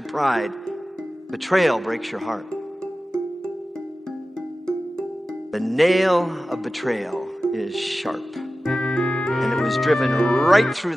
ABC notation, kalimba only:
X:1
M:7/8
L:1/8
Q:1/4=98
K:Cm
V:1 name="Kalimba"
E F G E C F E | E G G F G E C | E F G E C F E | E G G F G E C |
E F G E C F E |]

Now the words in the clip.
pride, betrayal breaks your heart. The nail of betrayal is sharp, and it was driven right through